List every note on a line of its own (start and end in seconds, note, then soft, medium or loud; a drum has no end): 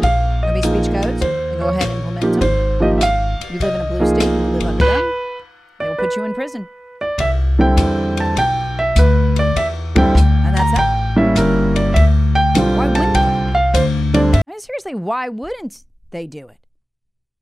0.02 1.17 A#1 medium
0.02 0.40 F5 medium
0.02 kick soft
0.02 ride medium
0.43 1.18 D#5 medium
0.63 1.22 F3 soft
0.63 1.23 A#3 soft
0.63 1.23 D#4 soft
0.63 1.23 G#4 soft
0.63 hi-hat pedal soft
0.63 ride medium
1.03 ride soft
1.21 1.77 D#2 medium
1.21 1.63 C5 medium
1.21 kick soft
1.21 ride soft
1.61 2.17 C#5 medium
1.81 2.37 A#1 medium
1.81 cross-stick medium
1.81 hi-hat pedal medium
1.81 ride medium
2.21 2.39 F3 medium
2.21 2.39 A#3 medium
2.21 2.39 D#4 soft
2.21 2.40 G4 medium
2.21 ride soft
2.41 3.37 G#1 medium
2.41 2.78 C5 medium
2.41 kick soft
2.41 ride medium
2.80 2.98 F3 medium
2.80 2.98 A#3 soft
2.80 2.99 D#4 soft
2.80 2.99 G4 medium
2.80 2.87 D#5 medium
2.98 3.01 E5 medium
2.98 hi-hat pedal medium
2.98 ride medium
3.03 3.57 F5 medium
3.40 muted upright bass stroke soft
3.40 ride soft
3.60 4.56 C2 medium
3.60 4.57 D#5 medium
3.60 kick soft
3.60 ride soft
4.00 4.75 F3 medium
4.00 4.76 A#3 medium
4.00 4.76 D#4 soft
4.00 4.76 G#4 medium
4.20 cross-stick medium
4.20 hi-hat pedal medium
4.20 ride medium
4.59 4.78 G#1 medium
4.59 ride soft
4.80 5.36 B4 loud
4.80 kick medium
4.80 crash medium
5.80 6.00 D5 medium
5.98 6.94 B4 medium
7.01 7.18 D5 medium
7.18 7.76 C2 medium
7.18 7.29 E5 medium
7.18 kick soft
7.18 ride medium
7.59 8.34 D3 medium
7.59 8.34 G3 soft
7.59 8.34 C4 medium
7.59 8.34 E4 medium
7.59 8.21 G5 medium
7.77 8.35 E2 medium
7.77 kick soft
7.77 hi-hat pedal medium
7.77 ride medium
8.17 8.39 A5 medium
8.17 ride soft
8.36 8.95 B1 medium
8.36 8.79 G5 medium
8.36 kick soft
8.36 ride medium
8.79 8.98 E5 medium
8.96 9.54 D2 medium
8.96 9.35 B4 medium
8.96 kick soft
8.96 hi-hat pedal medium
8.96 ride medium
9.36 9.56 D5 medium
9.36 ride soft
9.56 10.14 E2 medium
9.56 9.66 E5 medium
9.56 kick soft
9.56 ride medium
9.95 10.14 D3 medium
9.95 10.14 G3 medium
9.95 10.14 C4 medium
9.95 10.15 E4 medium
9.95 10.59 G5 medium
9.95 kick medium
9.95 ride medium
10.15 10.73 D2 medium
10.15 hi-hat pedal medium
10.57 10.78 A#5 medium
10.57 ride soft
10.76 11.34 A1 medium
10.76 11.15 G5 medium
10.76 kick soft
10.76 ride soft
11.16 11.91 G3 medium
11.16 11.91 A#3 medium
11.16 11.92 C#4 medium
11.16 11.92 E4 medium
11.16 11.35 E5 medium
11.35 11.93 G1 medium
11.35 11.74 A#4 medium
11.35 kick soft
11.35 hi-hat pedal medium
11.35 ride medium
11.76 11.94 D5 medium
11.76 ride soft
11.94 12.53 D2 medium
11.94 12.03 E5 medium
11.94 kick soft
11.94 ride medium
12.35 12.97 G5 loud
12.54 13.12 B1 medium
12.54 13.47 D3 medium
12.54 13.47 G3 medium
12.54 13.47 C4 medium
12.54 13.48 F4 medium
12.54 kick soft
12.54 hi-hat pedal medium
12.54 ride medium
12.95 13.13 A5 medium
12.95 ride soft
13.14 13.72 C2 medium
13.14 13.52 G5 medium
13.14 kick soft
13.14 ride medium
13.55 13.75 F5 medium
13.74 14.32 D2 medium
13.74 13.83 C5 medium
13.74 kick soft
13.74 hi-hat pedal medium
13.74 ride medium
14.14 14.31 D3 medium
14.14 14.32 G3 soft
14.14 14.32 C4 medium
14.14 14.32 D4 medium
14.14 14.19 D5 medium
14.14 ride soft
14.33 14.42 G2 medium
14.33 14.42 E5 medium
14.33 kick soft
14.33 ride medium